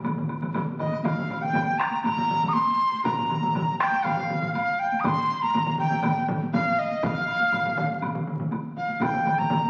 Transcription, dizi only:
0.79 D#5
1.04 F5
1.42 G5
1.78 A#5
2.03 A#5
2.48 D#6
2.54 C6
3.04 A#5
3.79 G5
4.04 F5
4.54 F5
4.79 G5
5.00 D#6
5.06 C6
5.42 A#5
5.79 G5
6.53 F5
6.79 D#5
7.04 F5
8.77 F5
9.02 G5
9.39 A#5

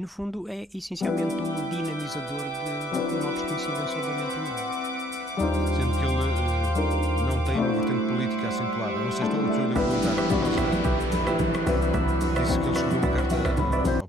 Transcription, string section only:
1.03 B4 E5 G5 D6
2.94 C4 F#5
5.39 C5 F5 G5
7.58 C5 E5 F#5
9.76 E3 G3 D4 E4 B4
11.67 C3 F#4

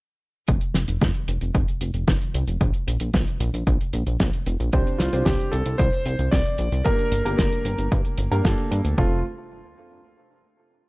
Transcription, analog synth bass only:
0.48 F1
0.75 F1
0.88 F1
1.02 F1
1.28 F1
1.41 F1
1.55 F1
1.81 F1
1.94 F1
2.08 F1
2.34 C2
2.48 F1
2.61 A#1
2.87 A#1
3.01 A#1
3.14 A#1
3.40 A#1
3.54 A#1
3.67 A#1
3.94 A#1
4.07 A#1
4.20 A#1
4.47 F1
4.60 A#1
4.73 C2
5.00 C2
5.13 C2
5.26 C2
5.53 C2
5.66 C2
5.79 C2
6.06 C2
6.19 C2
6.32 C2
6.59 A#1
6.72 C2
6.86 G1
7.12 G1
7.25 G1
7.39 G1
7.65 G1
7.78 G1
7.92 G2
8.18 G1
8.32 G2
8.45 G1
8.71 G2
8.85 D2
8.98 F1

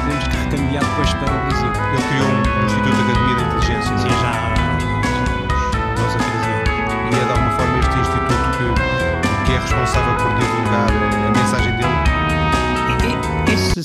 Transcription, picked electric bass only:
0.22 C2
0.34 B1
0.58 E2
0.82 G2
1.04 E2
1.27 A2
1.51 G#1
1.74 G#1
2.21 G#2
2.56 G#2
3.15 F#1
3.38 D#2
3.51 B1
3.62 E1
3.74 G#1
4.09 E1
4.46 E1
4.57 D#2
4.82 G#1
5.05 B1
5.27 G#1
5.50 C#2
5.73 A1
5.97 A1
6.43 A2
6.78 A2
7.36 G#1
7.59 E2
7.72 C#2
7.82 C2
7.96 E2
8.29 C2
8.66 C2
8.77 B1
9.00 E2
9.23 G2
9.47 E2
9.71 A2
9.94 G#1
10.19 G#1
10.66 G#2
11.01 G#2
11.59 F#1
11.83 D#2
11.96 C#2
12.05 B1
12.17 D#2
12.53 B1
12.88 B1
12.99 A1
13.25 D#2
13.47 F#2
13.71 D#2

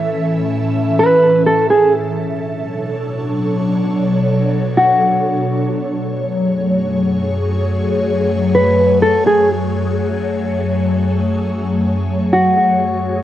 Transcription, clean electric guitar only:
0.99 B4
1.46 A4
1.70 G#4
4.77 F#4
8.55 B4
9.02 A4
9.27 G#4
12.33 F#4

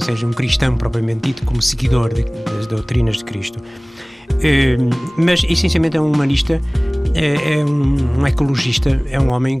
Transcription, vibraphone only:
0.32 D#5
1.85 A#4
2.16 C5
4.28 G4
4.59 A#4
5.19 C5
6.74 G4
7.06 A#4
9.21 A#4

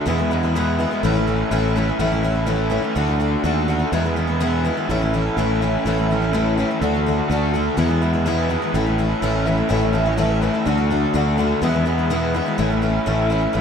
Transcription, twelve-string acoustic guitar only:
0.06 E2 B2 E3 G#3 B3 E4
0.18 E3 G#3 B3 E4
0.31 E3 G#3 B3 E4
0.43 E3 G#3 B3 E4
0.55 E2 B2 E3 G#3 B3 E4
0.79 E3 G#3 B3 E4
0.91 E3 G#3 B3 E4
1.03 A2 E3 A3 C#4 E4
1.15 A3 C#4 E4
1.27 E3 A3 C#4 E4
1.51 A2 E3 A3 C#4 E4
1.76 E3 A3 C#4 E4
1.87 A3 C#4 E4
2.00 A2 E3 A3 C#4 E4
2.12 A3 C#4 E4
2.23 E3 A3 C#4 E4
2.35 A3 C#4 E4
2.46 A2 E3 A3 C#4 E4
2.70 E3 A3 C#4 E4
2.82 A3 C#4 E4
2.95 D3 A3 D4 F#4
3.08 A3 D4 F#4
3.20 D3 A3 D4 F#4
3.44 D3 A3 D4 F#4
3.68 D3 A3 D4 F#4
3.79 A3 D4 F#4
3.93 E2 B2 E3 G#3 B3 E4
4.04 E3 G#3 B3 E4
4.16 E3 G#3 B3 E4
4.27 E3 G#3 B3 E4
4.40 E2 B2 E3 G#3 B3 E4
4.64 E3 G#3 B3 E4
4.77 E3 G#3 B3 E4
4.90 A2 E3 A3 C#4 E4
5.01 A3 C#4 E4
5.13 E3 A3 C#4 E4
5.38 A2 E3 A3 C#4 E4
5.62 E3 A3 C#4 E4
5.86 A2 E3 A3 C#4 E4
5.98 A3 C#4 E4
6.10 E3 A3 C#4 E4
6.22 A3 C#4 E4
6.33 A2 E3 A3 C#4 E4
6.58 E3 A3 C#4 E4
6.70 A3 C#4 E4
6.82 D3 A3 D4 F#4
6.95 A3 D4 F#4
7.06 D3 A3 D4 F#4
7.31 D3 A3 D4 F#4
7.54 D3 A3 D4 F#4
7.77 E2 B2 E3 G#3 B3 E4
7.89 E3 G#3 B3 E4
8.02 E3 G#3 B3 E4
8.13 E3 G#3 B3 E4
8.26 E2 B2 E3 G#3 B3 E4
8.49 E3 G#3 B3 E4
8.62 E3 G#3 B3 E4
8.74 A2 E3 A3 C#4 E4
8.86 A3 C#4 E4
8.98 E3 A3 C#4 E4
9.22 A2 E3 A3 C#4 E4
9.46 E3 A3 C#4 E4
9.57 A3 C#4 E4
9.69 A2 E3 A3 C#4 E4
9.81 A3 C#4 E4
9.93 E3 A3 C#4 E4
10.06 A3 C#4 E4
10.17 A2 E3 A3 C#4 E4
10.42 E3 A3 C#4 E4
10.53 A3 C#4 E4
10.66 D3 A3 D4 F#4
10.78 A3 D4 F#4
10.90 D3 A3 D4 F#4
11.13 D3 A3 D4 F#4
11.38 D3 A3 D4 F#4
11.61 E2 B2 E3 G#3 B3 E4
11.74 E3 G#3 B3 E4
11.85 E3 G#3 B3 E4
11.98 E3 G#3 B3 E4
12.10 E2 B2 E3 G#3 B3 E4
12.34 E3 G#3 B3 E4
12.46 E3 G#3 B3 E4
12.58 A2 E3 A3 C#4 E4
12.70 A3 C#4 E4
12.82 E3 A3 C#4 E4
13.06 A2 E3 A3 C#4 E4
13.30 E3 A3 C#4 E4
13.41 A3 C#4 E4
13.53 A2 E3 G#3 C#4 E4

